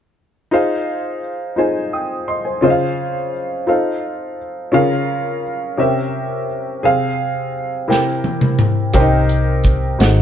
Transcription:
0.51 upright piano D#4 F4 G#4 C5 F5
1.56 upright piano D#4 F4 G#4 C5 G#5
1.93 upright piano G5 D#6
2.28 upright piano D#5 C6
2.45 upright piano C5 G#5
2.61 upright piano C#3 C#4 F4 G#4 C5 D#5
2.70 upright piano F5
3.67 upright piano D#4 F4 A4 C5 F5
4.72 upright piano C#3 C#4 F4 G#4 A#4 F5
5.77 upright piano C3 C#4 G4 A#4 C5 E5
6.83 upright piano C3 G#4 C5 F5
7.88 upright piano C3 E4 G4 A#4 C5 G5, snare
8.24 high tom
8.41 mid tom
8.59 mid tom
8.93 fingered electric bass C2, upright piano C3 C#4 G4 A#4 C5 G5, kick, closed hi-hat
9.00 upright piano D#4
9.29 closed hi-hat
9.64 kick, closed hi-hat
9.98 fingered electric bass G#1, upright piano G#2 D#4 F#4 G#4 C5 F#5, snare, closed hi-hat

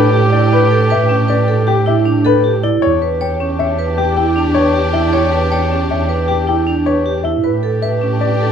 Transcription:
Already playing: double bass A2, violin section D4 G4, oboe G4, vibraphone A4, grand piano B4
0.13 vibraphone G4
0.33 vibraphone E4, grand piano D5
0.52 vibraphone B4, grand piano B4
0.71 vibraphone A4
0.90 vibraphone B4, grand piano E5
1.09 vibraphone C#4
1.28 vibraphone B4, grand piano D5
1.48 vibraphone A4
1.67 vibraphone G4, grand piano G4
1.86 vibraphone E4, grand piano E5
2.05 vibraphone D4
2.25 vibraphone A4, grand piano B4
2.44 vibraphone G4
2.63 vibraphone E4, grand piano D5
2.82 double bass E2, violin section D4 G4, oboe G4, grand piano C#5, vibraphone C#5
3.02 vibraphone B4
3.21 vibraphone C#5, grand piano G5
3.40 vibraphone C#4
3.59 vibraphone C#5, grand piano E5
3.79 vibraphone B4
3.98 grand piano G4, vibraphone G4
4.17 vibraphone E4, grand piano G5
4.36 vibraphone D4
4.55 vibraphone B4, grand piano C#5
4.74 vibraphone G4
4.93 vibraphone E4, grand piano E5
5.13 vibraphone C#5, grand piano C#5
5.32 vibraphone B4
5.52 vibraphone C#5, grand piano G5
5.71 vibraphone C#4
5.90 vibraphone C#5, grand piano E5
6.09 vibraphone B4
6.28 vibraphone G4, grand piano G4
6.47 vibraphone E4, grand piano G5
6.67 vibraphone D4
6.86 vibraphone B4, grand piano C#5
7.06 vibraphone G4
7.24 vibraphone E4, grand piano E5
7.44 double bass A2, violin section D4 G4, oboe G4, vibraphone B4, grand piano B4
7.63 vibraphone A4
7.82 vibraphone B4, grand piano E5
8.01 vibraphone C#4
8.21 vibraphone B4, grand piano D5
8.40 vibraphone A4

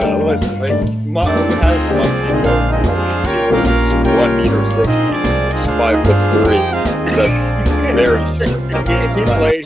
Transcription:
Already playing: grand piano G5
0.01 upright bass F2, grand piano D#3 G3 A3 D4, kick, ride
0.29 grand piano F5
0.41 upright bass G2, kick, snare, hi-hat pedal, ride
0.67 grand piano D#3 G3 A3 D4 D5, ride
0.82 upright bass A2, kick
1.22 upright bass F2, trombone section D#3 A3 D4, trumpet section C4 G4 A4 D5, hi-hat pedal
1.35 snare
1.49 snare
1.62 upright bass D2, saxophone section D3 G#3 C4 G#4, trumpet section C4 F4 G#4 D#5, trombone section D#4, kick, crash
1.89 grand piano D3 G#3 A#3 C4 G4, trombone section F3 G#3 D4, trumpet section F4 G#4
1.93 trumpet section C4 D5
2.03 upright bass C2, kick, snare, hi-hat pedal, ride
2.29 grand piano D3 G#3 A#3 C4 D4, trumpet section C4 F4 G#4 D#5, trombone section D#4, ride
2.43 upright bass A#1, trombone section G#3 D4 F4, trumpet section D4 G#4 C5 F5, kick, ride
2.69 trumpet section C4 F4 G#4 D#5, trombone section D#4
2.83 upright bass F2, trombone section G#3 D4 F4, trumpet section D4 G#4 C5 F5, kick, snare, hi-hat pedal, ride
3.10 ride
3.24 upright bass D#2, saxophone section G3 A#3 C#4 F4, trombone section A#3 C#4 G4, trumpet section F4 A#4 C#5 G5, kick, ride
3.36 upright bass C#2
3.50 upright bass A#1, grand piano D#3 G3 C4 C#4 F4, trombone section A#3 C#4 F4, trumpet section C#4 G4 A#4 F5
3.64 upright bass A#1, trombone section A#3 C#4 F4, trumpet section C#4 G4 A#4 F5, kick, snare, hi-hat pedal, ride
3.90 grand piano D#3 G3 A#3 C#4 F4, ride
4.04 upright bass C2, trombone section A#3 C#4 G4, trumpet section F4 A#4 C#5 G5, kick, ride
4.44 upright bass G#1, trombone section G3 A#3 C#4, trumpet section A#3 F4 G4 C#5, kick, snare, hi-hat pedal, ride
4.70 ride
4.84 upright bass A#1, saxophone section D3 F4 G#4, trumpet section C4 F4 G#4 D#5, trombone section D#4, kick, ride
5.10 trombone section F3 G#3 D4, trumpet section C4 F4 G#4 D5, muted upright bass stroke
5.24 upright bass C2, kick, snare, hi-hat pedal, ride
5.50 trumpet section C4 F4 G#4 D#5, trombone section D#4, ride
5.64 upright bass D2, trombone section G#3 D4 F4, trumpet section D4 G#4 C5 F5, kick, ride
5.89 trumpet section C4 F4 G#4 D#5, trombone section D#4
6.04 upright bass G2, trombone section D4 F4 G#4, trumpet section D4 G#4 C5 F5, kick, snare, hi-hat pedal, ride
6.18 snare
6.31 grand piano D#3 F3 G#3 C4 F4, snare
6.44 upright bass F2, saxophone section D#3 F4, trumpet section D#4 G#4 C5 G5, trombone section G4, kick, ride
6.71 trombone section G#3 C4 F4, trumpet section D#4 G#4 C5 F5
6.84 upright bass D#2, trombone section G#3 C4 D#4, trumpet section C4 F4 G#4 D#5, kick, snare, hi-hat pedal, ride
7.11 snare, ride
7.24 upright bass A#1, saxophone section D3 F4 C5, trombone section F3 G#3 D4, trumpet section C4 F4 G#4 D5, kick, ride
7.65 upright bass D2, trombone section F3 G#3 D4, trumpet section C4 F4 G#4 D5, kick, snare, hi-hat pedal, ride
7.92 grand piano D#3 G3 C4 C#4 F4
8.04 upright bass D#2, saxophone section G3 C#4 F4, trombone section G3 A#3 D#4, trumpet section C#4 G4 A#4 D#5, kick, ride
8.45 upright bass C2, kick, snare, hi-hat pedal, ride
8.71 trombone section G3 A#3 D#4, trumpet section C#4 G4 A#4 D#5, ride
8.85 upright bass A#1, trombone section A#3 C#4 F4, trumpet section C#4 G4 A#4 F5, kick, ride
9.12 trombone section G3 A#3 D#4, trumpet section C#4 G4 A#4 D#5
9.25 upright bass G1, trombone section A#3 C#4 F4, trumpet section C#4 G4 A#4 F5, kick, snare, hi-hat pedal, ride

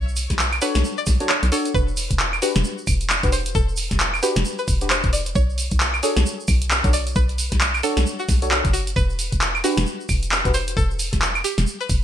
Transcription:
Already playing: fm bass B1, synth pluck C#5
0.08 shaker
0.16 open hi-hat, shaker
0.30 fm bass B1, kick, snare, closed hi-hat, shaker
0.39 clap, shaker
0.52 closed hi-hat, claves, shaker
0.62 synth stab D4 F#4 A4 C#5, synth pluck B4, open hi-hat, shaker
0.75 fm bass B1, snare, closed hi-hat, shaker
0.84 shaker
0.98 synth pluck D5, shaker
1.06 fm bass B1, kick, snare, open hi-hat, shaker
1.20 synth stab D4 F#4 A4 C#5, closed hi-hat, shaker
1.29 synth pluck C#5, clap, shaker
1.43 fm bass B1, closed hi-hat, shaker
1.52 synth stab D4 F#4 A4 C#5, synth pluck A4, open hi-hat, shaker
1.65 closed hi-hat, shaker
1.74 fm bass E1, synth pluck B4, kick, shaker
1.88 shaker
1.97 open hi-hat, shaker
2.10 fm bass E1, kick, closed hi-hat, shaker
2.19 clap, shaker
2.33 claves, shaker
2.42 synth stab D4 F#4 G4 B4, synth pluck F#4, open hi-hat, shaker
2.56 fm bass E1, snare, closed hi-hat, shaker
2.64 shaker
2.78 shaker
2.87 fm bass E1, kick, open hi-hat, claves, shaker
3.01 closed hi-hat, shaker
3.10 clap, shaker
3.23 fm bass E1, synth stab D4 F#4 G4 B4, kick, closed hi-hat, shaker
3.32 synth pluck C5, open hi-hat, shaker
3.46 closed hi-hat, shaker
3.55 fm bass E1, synth pluck A4, kick, shaker
3.68 shaker
3.76 open hi-hat, shaker
3.91 fm bass E1, kick, snare, closed hi-hat, shaker
4.00 clap, shaker
4.14 claves, shaker
4.23 synth stab D4 F#4 G4 B4, synth pluck G4, open hi-hat, shaker
4.36 fm bass E1, snare, closed hi-hat, shaker
4.45 shaker
4.58 synth pluck B4, shaker
4.68 fm bass E1, kick, open hi-hat, shaker
4.81 synth stab D4 F#4 G4 B4, closed hi-hat, shaker
4.90 synth pluck C5, clap, shaker
5.03 fm bass E1, kick, closed hi-hat, shaker
5.13 synth pluck D5, open hi-hat, shaker
5.26 closed hi-hat, shaker
5.35 fm bass B1, synth pluck C#5, kick, shaker
5.50 shaker
5.58 open hi-hat, shaker
5.71 fm bass B1, kick, closed hi-hat, shaker
5.80 clap, shaker
5.94 claves, shaker
6.03 synth stab D4 F#4 A4 C#5, synth pluck G#4, open hi-hat, shaker
6.16 fm bass B1, snare, closed hi-hat, shaker
6.26 shaker
6.40 shaker
6.48 fm bass B1, kick, open hi-hat, claves, shaker
6.62 closed hi-hat, shaker
6.70 clap, shaker
6.84 fm bass B1, synth stab D4 F#4 A4 C#5, kick, closed hi-hat, shaker
6.93 synth pluck D5, open hi-hat, shaker
7.07 closed hi-hat, shaker
7.16 fm bass B1, synth pluck B4, kick, shaker
7.29 closed hi-hat, shaker
7.38 open hi-hat, shaker
7.52 fm bass B1, kick, snare, closed hi-hat, shaker
7.60 clap, shaker
7.74 claves, shaker
7.83 synth stab D4 F#4 A4 C#5, synth pluck A4, open hi-hat, shaker
7.97 fm bass B1, snare, closed hi-hat, shaker
8.06 shaker
8.19 synth pluck F#4, shaker
8.29 fm bass B1, kick, snare, open hi-hat, shaker
8.42 synth stab D4 F#4 A4 C#5, closed hi-hat, shaker
8.51 synth pluck F#4, clap, shaker
8.65 fm bass F#1, kick, closed hi-hat, shaker
8.73 synth pluck F#4, open hi-hat, shaker
8.87 closed hi-hat, shaker
8.96 fm bass E1, synth pluck B4, kick, shaker
9.10 shaker
9.19 open hi-hat, shaker
9.32 fm bass E1, kick, closed hi-hat, shaker
9.41 clap, shaker
9.55 claves, shaker
9.64 synth stab D4 F#4 G4 B4, synth pluck F#4, open hi-hat, shaker
9.77 fm bass E1, snare, closed hi-hat, shaker
9.86 shaker
10.00 shaker
10.09 fm bass E1, kick, open hi-hat, claves, shaker
10.23 closed hi-hat, shaker
10.32 clap, shaker
10.45 fm bass E1, synth stab D4 F#4 G4 B4, kick, closed hi-hat, shaker
10.54 synth pluck C5, open hi-hat, shaker
10.67 closed hi-hat, shaker
10.77 fm bass E1, synth pluck A4, kick, shaker
10.91 shaker
10.99 open hi-hat, shaker
11.13 fm bass E1, kick, snare, closed hi-hat, shaker
11.22 clap, shaker
11.35 claves, shaker
11.44 synth pluck G4, open hi-hat, shaker
11.58 fm bass E1, snare, closed hi-hat, shaker
11.67 shaker
11.80 synth pluck B4, shaker
11.89 fm bass E1, kick, open hi-hat, shaker

